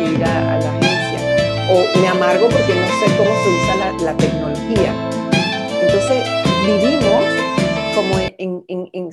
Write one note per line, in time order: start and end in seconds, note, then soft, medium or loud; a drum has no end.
0.00 0.12 E1 medium
0.00 0.26 A4 medium
0.05 0.24 A3 soft
0.05 0.25 C4 medium
0.05 0.25 E4 medium
0.05 snare soft
0.15 floor tom medium
0.25 0.81 A1 medium
0.25 0.61 A2 medium
0.25 0.61 E3 medium
0.25 0.61 A3 medium
0.25 0.61 C4 medium
0.25 2.47 E4 medium
0.25 0.61 E4 medium
0.25 2.47 A4 medium
0.25 0.60 A4 medium
0.25 2.48 C5 medium
0.25 kick loud
0.25 closed hi-hat medium
0.61 0.82 A3 soft
0.61 0.82 C4 soft
0.61 0.83 E4 medium
0.61 0.82 A4 medium
0.61 closed hi-hat medium
0.82 1.37 B1 medium
0.82 1.18 A2 medium
0.82 1.18 E3 medium
0.82 1.18 A3 medium
0.82 1.17 C4 medium
0.82 1.16 E4 medium
0.82 1.15 A4 medium
0.82 1.00 A5 loud
0.82 snare medium
0.82 closed hi-hat medium
1.01 1.19 G5 medium
1.17 1.36 A3 soft
1.17 1.37 C4 soft
1.17 1.38 E4 soft
1.17 1.38 A4 medium
1.17 1.39 D5 medium
1.17 closed hi-hat medium
1.37 1.71 A1 medium
1.37 1.94 A3 medium
1.37 1.94 C4 medium
1.37 1.95 E4 medium
1.37 1.95 A4 medium
1.37 1.59 E5 medium
1.37 kick loud
1.37 closed hi-hat medium
1.57 1.75 G5 medium
1.74 1.95 E5 medium
1.74 closed hi-hat medium
1.94 2.50 G1 medium
1.94 2.30 A2 medium
1.94 2.31 E3 medium
1.94 2.30 A3 medium
1.94 2.30 C4 medium
1.94 2.29 E4 medium
1.94 2.28 A4 medium
1.94 2.15 C5 medium
1.94 snare loud
1.94 closed hi-hat medium
2.13 2.33 D5 medium
2.29 2.50 A3 soft
2.29 2.51 C4 soft
2.29 2.51 E4 medium
2.29 2.51 A4 medium
2.29 2.50 E5 medium
2.29 closed hi-hat medium
2.50 2.84 A1 medium
2.50 2.86 A2 medium
2.50 2.87 E3 medium
2.50 2.87 A3 medium
2.50 2.87 C4 medium
2.50 4.72 E4 medium
2.50 2.86 E4 medium
2.50 4.72 A4 medium
2.50 2.86 A4 medium
2.50 4.73 C5 medium
2.50 2.71 D5 medium
2.50 kick loud
2.50 closed hi-hat medium
2.70 2.90 A4 medium
2.87 3.08 A3 soft
2.87 3.07 C4 soft
2.87 3.08 E4 soft
2.87 3.08 A4 soft
2.87 3.08 C5 medium
2.87 closed hi-hat medium
3.07 3.62 B1 medium
3.07 3.43 A2 medium
3.07 3.43 E3 medium
3.07 3.44 A3 medium
3.07 3.43 C4 medium
3.07 3.43 E4 medium
3.07 3.42 A4 medium
3.07 3.26 D5 medium
3.07 snare loud
3.07 closed hi-hat medium
3.25 3.80 C5 loud
3.43 3.63 A3 soft
3.43 3.64 C4 soft
3.43 3.65 E4 soft
3.43 3.64 A4 soft
3.43 closed hi-hat medium
3.63 4.18 C2 medium
3.63 4.20 A3 medium
3.63 4.20 C4 medium
3.63 4.20 E4 medium
3.63 4.20 A4 medium
3.63 kick loud
3.63 closed hi-hat medium
3.99 closed hi-hat medium
4.19 4.74 D2 medium
4.19 4.55 A2 medium
4.19 4.55 E3 medium
4.19 4.56 A3 medium
4.19 4.56 C4 medium
4.19 4.55 E4 medium
4.19 4.54 A4 medium
4.19 snare loud
4.19 closed hi-hat medium
4.55 4.77 A3 medium
4.55 4.77 C4 soft
4.55 4.77 E4 medium
4.55 4.76 A4 medium
4.55 closed hi-hat medium
4.76 5.30 E2 medium
4.76 5.12 A2 medium
4.76 5.12 E3 medium
4.76 5.12 A3 medium
4.76 5.12 C4 medium
4.76 6.97 E4 medium
4.76 5.13 E4 medium
4.76 6.97 A4 medium
4.76 5.12 A4 medium
4.76 6.98 C5 medium
4.76 kick loud
4.76 closed hi-hat medium
5.12 5.31 A3 soft
5.12 5.32 C4 soft
5.12 5.32 E4 medium
5.12 5.33 A4 medium
5.12 closed hi-hat medium
5.32 5.65 G2 medium
5.32 5.67 A2 medium
5.32 5.67 E3 medium
5.32 5.68 A3 medium
5.32 5.68 C4 medium
5.32 5.68 E4 medium
5.32 5.67 A4 medium
5.32 5.54 A5 loud
5.32 snare loud
5.32 closed hi-hat medium
5.52 5.69 G5 medium
5.67 5.88 A3 soft
5.67 5.89 C4 soft
5.67 5.89 E4 soft
5.67 5.89 A4 soft
5.67 5.91 D5 medium
5.67 muted upright bass stroke soft
5.67 closed hi-hat medium
5.89 6.43 A2 medium
5.89 6.44 A3 medium
5.89 6.45 C4 medium
5.89 6.45 E4 medium
5.89 6.46 A4 medium
5.89 6.09 E5 medium
5.89 kick loud
5.89 closed hi-hat medium
6.07 6.27 G5 medium
6.25 6.44 E5 loud
6.25 closed hi-hat medium
6.45 6.99 F2 medium
6.45 6.80 A2 medium
6.45 6.80 E3 medium
6.45 6.80 A3 medium
6.45 6.80 C4 medium
6.45 6.80 E4 medium
6.45 6.79 A4 medium
6.45 6.65 C5 loud
6.45 snare loud
6.45 closed hi-hat medium
6.64 6.85 D5 medium
6.80 7.00 A3 soft
6.80 7.01 C4 soft
6.80 7.01 E4 soft
6.80 7.01 A4 soft
6.80 7.01 E5 medium
6.80 closed hi-hat medium
7.01 7.55 E2 medium
7.01 7.36 A2 medium
7.01 7.36 E3 medium
7.01 7.36 A3 medium
7.01 7.37 C4 medium
7.01 8.28 E4 medium
7.01 7.36 E4 medium
7.01 8.28 A4 medium
7.01 7.34 A4 medium
7.01 8.28 C5 medium
7.01 7.18 D5 medium
7.01 kick loud
7.01 closed hi-hat medium
7.19 7.39 A4 medium
7.36 7.58 A3 soft
7.36 7.58 C4 soft
7.36 7.57 E4 soft
7.36 7.57 A4 soft
7.36 7.58 C5 medium
7.36 closed hi-hat medium
7.56 8.11 D2 medium
7.56 7.93 A2 medium
7.56 7.93 E3 medium
7.56 7.93 A3 medium
7.56 7.93 C4 medium
7.56 7.92 E4 medium
7.56 7.91 A4 medium
7.56 7.77 D5 medium
7.56 snare loud
7.56 closed hi-hat medium
7.75 8.28 A4 medium
7.92 8.11 A3 soft
7.92 8.12 C4 soft
7.92 8.13 E4 soft
7.92 8.13 A4 soft
7.92 closed hi-hat medium
8.12 8.28 C2 medium
8.12 8.28 A3 medium
8.12 8.28 C4 medium
8.12 8.28 E4 medium
8.12 8.28 A4 medium
8.12 kick loud
8.12 closed hi-hat medium